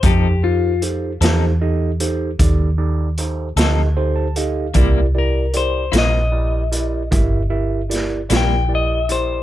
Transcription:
<<
  \new Staff \with { instrumentName = "Clean electric guitar" } { \time 12/8 \key f \major \tempo 4. = 51 g'8 f'8 r1 r4 | r8 bes'8 c''8 ees''2. g''8 ees''8 c''8 | }
  \new Staff \with { instrumentName = "Tine electric piano" } { \time 12/8 \key f \major << { r1 r4 c'''16 a''16 f''8 | r1. | } \\ { <ees' g' a' c''>8 <ees' g' a' c''>8 <ees' g' a' c''>8 <ees' g' a' c''>8 <ees' g' a' ees''>8 <ees' g' a' c''>8 <ees' g' a' d''>8 <ees' g' a' d''>8 <ees' g' a' c''>8 <ees' g' a' ees''>8 <ees' g' a' c''>8 <ees' g' a' ees''>8 | <e' g' bes' d''>8 <e' g' bes' d''>8 <e' g' bes' d''>8 <e' g' bes' c''>8 <e' g' bes' d''>8 <e' g' bes' d''>8 <e' g' bes' e''>8 <e' g' bes' e''>8 <e' g' bes' d''>8 <e' g' bes' d''>8 <e' g' bes' d''>8 <e' g' bes' d''>8 | } >> }
  \new Staff \with { instrumentName = "Clean electric guitar" } { \time 12/8 \key f \major <f c' ees' a'>8 r4 <f c' ees' a'>8 r2 r8 <f c' ees' a'>8 r4 | <c g bes e'>8 r4 <c g bes e'>8 r2 r8 <c g bes e'>8 r4 | }
  \new Staff \with { instrumentName = "Fingered electric bass" } { \clef bass \time 12/8 \key f \major f,4. e,4. ees,4. d,4. | c,4. bes,,4. g,,4. bes,,4. | }
  \new DrumStaff \with { instrumentName = "Drums" } \drummode { \time 12/8 <hh bd>4 hh8 <hh sn>4 hh8 <hh bd>4 hh8 <hh sn>4 hh8 | <hh bd>4 hh8 <hh sn>4 hh8 <hh bd>4 <hh sn>8 <hh sn>4 hh8 | }
>>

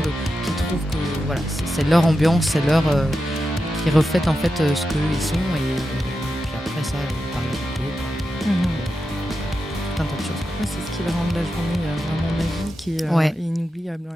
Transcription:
<<
  \new Staff \with { instrumentName = "Distorted electric guitar" } { \clef bass \time 4/4 \key g \minor \tempo 4 = 136 r1 | <g, d g>8 <g, d>8 <g, d>8 <a, e a>4 <g, d>8 <d a d'>4 | <a, e a>4 <ees bes ees'>8 <d a d'>8 <f c' f'>4 <g, d g>4 | r1 |
r1 | r1 | r1 | r1 | }
  \new Staff \with { instrumentName = "Overdriven electric guitar" } { \clef bass \time 4/4 \key g \minor <c g c'>8 <bes, f bes>8 <f c' f'>8 <g, d>8 <g, d g>8 <g, d>8 <g, d>8 <f, c f>8 | <g, d g>8 <g, d>8 <g, d>8 <a, e a>4 <g, d>8 <d a d'>4 | <a, e a>4 <ees bes ees'>8 <d a d'>8 <f c' f'>4 <g, d g>4 | <c g c'>8 <c g c'>8 <c g c'>8 <c g c'>8 <c g c'>8 <c g c'>8 <c g c'>8 <c g c'>8 |
<c g c'>8 <c g c'>8 <c g c'>8 <c g c'>8 <c g c'>8 <c g c'>8 <c g c'>8 <c g c'>8 | <g, d g>8 <g, d g>8 <g, d g>8 <g, d g>8 <g, d g>8 <g, d g>8 <g, d g>8 <g, d g>8 | <g, d g>8 <g, d g>8 <g, d g>8 <g, d g>8 <g, d g>8 <g, d g>8 <g, d g>8 <g, d g>8 | <g, d g>8 r2. r8 | }
  \new Staff \with { instrumentName = "Overdriven electric guitar" } { \clef bass \time 4/4 \key g \minor <c g c'>8 <bes, f bes>8 <f c' f'>8 <g, d>8 <g, d g>8 <g, d>8 <g, d>8 <f, c f>8 | <g, d g>8 <g, d>8 <g, d>8 <a, e a>4 <g, d>8 <d a d'>4 | <a, e a>4 <ees bes ees'>8 <d a d'>8 <f c' f'>4 <g, d g>4 | <c g c'>8 <c g c'>8 <c g c'>8 <c g c'>8 <c g c'>8 <c g c'>8 <c g c'>8 <c g c'>8 |
<c g c'>8 <c g c'>8 <c g c'>8 <c g c'>8 <c g c'>8 <c g c'>8 <c g c'>8 <c g c'>8 | <g, d g>8 <g, d g>8 <g, d g>8 <g, d g>8 <g, d g>8 <g, d g>8 <g, d g>8 <g, d g>8 | <g, d g>8 <g, d g>8 <g, d g>8 <g, d g>8 <g, d g>8 <g, d g>8 <g, d g>8 <g, d g>8 | <g, d g>8 r2. r8 | }
  \new Staff \with { instrumentName = "Picked electric bass" } { \clef bass \time 4/4 \key g \minor c,8 bes,,8 f,8 g,,8 g,,8 g,,8 g,,8 f,,8 | g,,8 g,,8 g,,8 a,,4 g,,8 d,4 | a,,4 ees,8 d,8 f,4 g,,4 | c,8 c,8 c,4 c,8 c,8 bes,8 c,8 |
c,8 ees,8 c,8 c,8 c,8 c,8 f,8 fis,,8 | g,,8 g,,8 g,,4 g,,8 g,,8 f,8 g,,8 | g,,8 bes,,8 g,,8 g,,8 g,,8 g,,8 c,8 f,,8 | g,,8 r2. r8 | }
  \new DrumStaff \with { instrumentName = "Drums" } \drummode { \time 4/4 <bd cymr>8 <bd cymr>8 <cymr sn>8 cymr8 <bd cymr>16 sn16 cymr8 <cymr sn>8 <bd cymr>8 | <bd cymr>8 cymr8 <cymr sn>8 <bd cymr>8 cymr8 cymr8 <cymr sn>8 cymr8 | <bd cymr>8 cymr8 <cymr sn>8 <bd cymr>8 <bd cymr>8 cymr8 <cymr sn>8 sn16 sn16 | <hho bd>8 hho8 <hho sn>8 <hho bd>8 hho8 <hho bd>8 <hho sn>8 <hho bd>8 |
<hho bd>8 hho8 <hho sn>8 <hho bd>8 hho8 <hho bd>8 <hho sn>8 <hho bd>8 | <hho bd>8 hho8 <hho sn>8 <hho bd>8 hho8 <hho bd>8 <hho sn>8 <hho bd>8 | <hho bd>8 hho8 <hho sn>8 <hho bd>8 hho8 <hho bd>8 sn16 tommh16 toml16 tomfh16 | <hho sn tomfh>4 r4 r4 r4 | }
>>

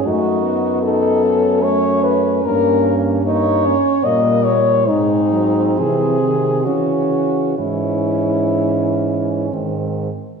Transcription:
<<
  \new Staff \with { instrumentName = "French horn" } { \time 3/4 \key cis \minor \tempo 4 = 71 fis'4 a'4 cis''8 b'8 | bes'8 r8 des''4 dis''8 des''8 | dis'4 gis'4 fis'4 | e'2 r4 | }
  \new Staff \with { instrumentName = "French horn" } { \time 3/4 \key cis \minor dis'4 dis'8 cis'4. | des'4 dis'8 des'8 bes8 r8 | bis2 cis'4 | cis'2 bis8 r8 | }
  \new Staff \with { instrumentName = "French horn" } { \clef bass \time 3/4 \key cis \minor a8 b4. a4 | bes4 bes8 r8 g4 | gis8 fis8 e8 dis8 e4 | e2 dis8 r8 | }
  \new Staff \with { instrumentName = "French horn" } { \clef bass \time 3/4 \key cis \minor fis,2. | g,4. r8 bes,4 | gis,4 bis,4 cis4 | gis,2 gis,8 r8 | }
>>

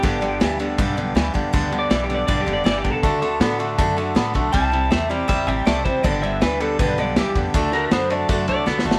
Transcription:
<<
  \new Staff \with { instrumentName = "Clean electric guitar" } { \time 4/4 \key g \major \tempo 4 = 160 g'4. r2 r8 | \tuplet 3/2 { r4 d''8 d''8 g'8 d''8 d''8 g'8 d''8 d''8 g'8 a'8~ } | a'4. r2 r8 | a''4 e''8 d''8 e''8 g''8 d''8 c''8 |
d''8 e''8 b'8 a'8 b'8 d''8 g'8 r8 | r8 bes'8 c''8 d''4 d''8 r4 | }
  \new Staff \with { instrumentName = "Steel-string acoustic guitar" } { \time 4/4 \key g \major <g, d g b d' g'>8 <g b d' g'>8 <g b d' g'>8 <g b d' g'>8 <g, d g b d' g'>8 <g b d' g'>8 <g b d' g'>8 <g b d' g'>8 | <g, d g b d' g'>8 <g b d' g'>8 <g b d' g'>8 <g b d' g'>8 <g, d g b d' g'>8 <g b d' g'>8 <g b d' g'>8 <g b d' g'>8 | <d a d' fis' a'>8 <d' fis' a'>8 <a d' fis' a'>8 <d' fis' a'>8 <d a d' fis' a'>8 <d' fis' a'>8 <a d' fis' a'>8 <d' fis' a'>8 | <c g c' e' g'>8 <c' e' g'>8 <g c' e' g'>8 <c' e' g'>8 <c g c' e' g'>8 <c' e' g'>8 <g c' e' g'>8 <c' e' g'>8 |
<g, d g b d' g'>8 <g b d' g'>8 <g b d' g'>8 <g b d' g'>8 <g, d g b d' g'>8 <g b d' g'>8 <g b d' g'>8 <g b d' g'>8 | <d a d' fis' a'>8 <d' fis' a'>8 <a d' fis' a'>8 <d' fis' a'>8 <d a d' fis' a'>8 <d' fis' a'>8 <a d' fis' a'>8 <d' fis' a'>8 | }
  \new Staff \with { instrumentName = "Clean electric guitar" } { \clef bass \time 4/4 \key g \major <g, d>8 <g, d>8 <g, e>8 <g, d>8 <g, d>8 <g, d>8 <g, e>8 <g, d>8 | <g, d>8 <g, d>8 <g, e>8 <g, d>8 <g, d>8 <g, d>8 <g, e>8 <g, d>8 | <d a>8 <d a>8 <d b>8 <d a>8 <d a>8 <d a>8 <d b>8 <d a>8 | <c g>8 <c g>8 <c a>8 <c g>8 <c g>8 <c g>8 <c a>8 <c g>8 |
<g, d>8 <g, d>8 <g, e>8 <g, d>8 <g, d>8 <g, d>8 <g, e>8 <g, d>8 | <d a>8 <d a>8 <d b>8 <d a>8 <d a>8 <d a>8 <d b>8 <d a>8 | }
  \new Staff \with { instrumentName = "Upright bass" } { \clef bass \time 4/4 \key g \major g,,4 d,4 b,,4 d,8 f,8 | d,4 b,,4 b,,8 f,,8 g,,8 b,,8 | d,4 a,4 fis,4 a,8 b,,8 | c,4 e,4 e,8 a,,8 c,8 e,8 |
g,,4 d,4 b,,4 d,8 f,8 | d,4 fis,4 fis,8 c,8 d,8 fis,,8 | }
  \new DrumStaff \with { instrumentName = "Drums" } \drummode { \time 4/4 <bd cymr sn>8 cymr8 <cymr sn>8 cymr8 <bd cymr>8 cymr8 <cymr sn>8 <bd cymr>8 | <bd cymr sn>8 cymr8 <cymr sn>8 cymr8 <bd cymr>8 cymr8 <cymr sn>8 <bd cymr>8 | <bd cymr>8 cymr8 <cymr sn>8 cymr8 <bd cymr sn>8 cymr8 <cymr sn>8 <bd cymr>8 | <bd cymr>8 cymr8 <cymr sn>8 cymr8 <bd cymr>8 cymr8 <cymr sn>8 <bd cymr>8 |
<bd cymr>8 cymr8 <cymr sn>8 cymr8 <bd cymr>8 cymr8 <cymr sn>8 <bd cymr>8 | <bd cymr sn>8 <cymr sn>8 <cymr sn>8 cymr8 <bd cymr sn>8 cymr8 \tuplet 3/2 { sn8 sn8 sn8 } | }
>>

